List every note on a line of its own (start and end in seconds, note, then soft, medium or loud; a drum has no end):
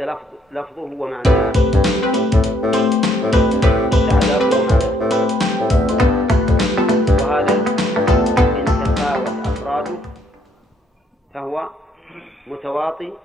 1.25 1.48 A2 loud
1.25 1.53 C4 medium
1.25 1.53 G4 medium
1.25 1.53 B4 loud
1.25 kick loud
1.25 closed hi-hat medium
1.54 1.93 A3 medium
1.54 1.93 C4 medium
1.54 1.93 G4 medium
1.54 1.94 B4 medium
1.54 kick medium
1.54 closed hi-hat medium
1.73 1.82 G2 medium
1.73 kick medium
1.73 closed hi-hat soft
1.84 snare loud
1.84 clap medium
1.84 closed hi-hat medium
2.02 2.13 C4 medium
2.02 2.14 G4 medium
2.02 2.14 B4 medium
2.13 2.22 A2 soft
2.13 2.52 A3 medium
2.13 2.52 C4 medium
2.13 2.52 G4 medium
2.13 2.53 B4 medium
2.13 closed hi-hat medium
2.32 2.41 A2 medium
2.32 kick medium
2.32 closed hi-hat medium
2.44 2.52 A2 soft
2.44 closed hi-hat medium
2.62 2.86 A2 medium
2.73 3.12 A3 loud
2.73 3.12 C4 medium
2.73 3.12 G4 medium
2.73 3.12 C5 loud
2.73 closed hi-hat medium
2.92 closed hi-hat medium
3.03 snare medium
3.03 clap medium
3.03 closed hi-hat medium
3.22 3.31 A2 medium
3.32 3.47 F2 medium
3.32 3.71 A3 medium
3.32 3.71 C4 medium
3.32 3.50 C4 medium
3.32 3.51 G4 medium
3.32 3.71 G4 medium
3.32 3.51 B4 medium
3.32 3.72 B4 loud
3.32 kick medium
3.32 closed hi-hat medium
3.51 3.61 G2 medium
3.51 closed hi-hat soft
3.62 3.86 A2 loud
3.62 3.90 C4 loud
3.62 3.90 G4 medium
3.62 3.91 B4 loud
3.62 kick loud
3.62 closed hi-hat medium
3.91 4.30 A3 medium
3.91 4.31 C4 medium
3.91 4.31 G4 medium
3.91 4.31 B4 loud
3.91 kick medium
3.91 closed hi-hat medium
4.10 4.20 G2 medium
4.10 kick medium
4.10 closed hi-hat soft
4.21 snare loud
4.21 clap medium
4.21 closed hi-hat medium
4.40 4.51 C4 medium
4.40 4.51 G4 medium
4.40 4.51 B4 medium
4.51 4.59 A2 soft
4.51 4.90 A3 medium
4.51 4.90 C4 medium
4.51 4.90 G4 medium
4.51 4.90 C5 loud
4.51 closed hi-hat medium
4.69 4.79 A2 medium
4.69 kick loud
4.69 closed hi-hat medium
4.81 4.89 A2 soft
4.81 closed hi-hat medium
5.00 5.23 A2 medium
5.11 5.49 A3 medium
5.11 5.49 C4 medium
5.11 5.41 G4 medium
5.11 5.41 B4 loud
5.11 closed hi-hat medium
5.29 closed hi-hat medium
5.40 5.69 B4 medium
5.40 5.69 G5 medium
5.40 snare loud
5.40 clap medium
5.40 closed hi-hat medium
5.60 5.68 A2 medium
5.70 5.85 E2 medium
5.70 5.88 G4 medium
5.70 5.88 E5 medium
5.70 kick medium
5.70 closed hi-hat medium
5.89 5.98 F2 medium
5.89 6.17 E4 medium
5.89 6.17 C5 medium
5.89 closed hi-hat medium
6.00 6.24 G2 medium
6.00 6.12 B3 medium
6.00 6.28 B3 loud
6.00 6.28 F4 medium
6.00 6.28 A4 loud
6.00 kick loud
6.00 closed hi-hat medium
6.30 6.42 A3 medium
6.30 6.68 A3 medium
6.30 6.68 F4 medium
6.30 6.69 G4 medium
6.30 6.69 B4 medium
6.30 kick medium
6.30 closed hi-hat medium
6.48 6.57 F2 medium
6.48 muted clean electric guitar stroke soft
6.48 kick medium
6.48 closed hi-hat soft
6.59 muted clean electric guitar stroke soft
6.59 snare loud
6.59 clap medium
6.59 closed hi-hat medium
6.77 6.85 G3 medium
6.77 6.89 B3 medium
6.77 6.89 F4 medium
6.77 6.89 A4 medium
6.89 6.97 G2 soft
6.89 7.01 A3 medium
6.89 7.28 A3 medium
6.89 7.28 F4 medium
6.89 7.28 G4 medium
6.89 7.28 B4 medium
6.89 closed hi-hat medium
7.07 7.17 G2 loud
7.07 kick medium
7.07 closed hi-hat medium
7.18 7.26 G2 soft
7.18 muted clean electric guitar stroke soft
7.18 closed hi-hat medium
7.38 7.61 G2 medium
7.48 7.60 G3 medium
7.48 7.87 A3 medium
7.48 7.87 F4 medium
7.48 7.87 G4 medium
7.48 7.87 B4 medium
7.48 closed hi-hat medium
7.66 7.74 B3 medium
7.66 closed hi-hat medium
7.78 muted clean electric guitar stroke soft
7.78 snare medium
7.78 clap medium
7.78 closed hi-hat medium
7.96 8.06 G2 medium
7.96 8.04 A3 medium
8.07 8.23 E2 medium
8.07 8.46 A3 medium
8.07 8.20 B3 medium
8.07 8.26 B3 medium
8.07 8.46 F4 medium
8.07 8.26 F4 medium
8.07 8.47 G4 medium
8.07 8.26 A4 medium
8.07 8.47 A4 loud
8.07 kick medium
8.07 closed hi-hat medium
8.26 8.35 F2 medium
8.26 closed hi-hat soft
8.37 8.61 G2 loud
8.37 8.50 B3 medium
8.37 8.65 B3 medium
8.37 8.66 F4 medium
8.37 8.66 A4 loud
8.37 kick loud
8.37 closed hi-hat medium
8.67 8.79 A3 medium
8.67 9.06 A3 loud
8.67 9.06 F4 medium
8.67 9.06 G4 medium
8.67 9.06 A4 loud
8.67 kick medium
8.67 closed hi-hat medium
8.85 8.95 F2 medium
8.85 muted clean electric guitar stroke soft
8.85 kick medium
8.85 closed hi-hat medium
8.96 muted clean electric guitar stroke soft
8.96 snare loud
8.96 clap medium
8.96 closed hi-hat medium
9.15 9.23 G3 medium
9.15 9.26 B3 medium
9.15 9.26 F4 medium
9.15 9.27 A4 medium
9.26 9.34 G2 soft
9.26 9.38 A3 medium
9.26 9.65 A3 medium
9.26 9.65 F4 medium
9.26 9.65 G4 medium
9.26 9.66 B4 loud
9.26 closed hi-hat medium
9.44 9.54 G2 loud
9.44 kick medium
9.44 snare medium
9.44 closed hi-hat medium
9.56 9.64 G2 soft
9.56 muted clean electric guitar stroke soft
9.56 closed hi-hat medium
9.75 9.98 G2 medium
9.85 9.98 G3 medium
9.85 10.24 A3 medium
9.85 10.25 F4 medium
9.85 10.25 G4 medium
9.85 10.25 B4 loud
9.85 closed hi-hat medium
10.04 10.12 B3 medium
10.04 kick medium
10.04 closed hi-hat medium
10.16 muted clean electric guitar stroke soft
10.16 snare medium
10.16 closed hi-hat medium
10.34 10.43 G2 medium
10.34 10.41 D4 medium
10.45 10.60 E2 medium
10.45 10.75 A3 medium
10.45 10.58 D4 medium
10.45 10.75 F4 medium
10.45 10.75 G4 medium
10.45 10.76 B4 medium
10.45 snare medium
10.45 closed hi-hat medium
10.64 10.73 F2 medium
10.64 snare medium
10.64 closed hi-hat soft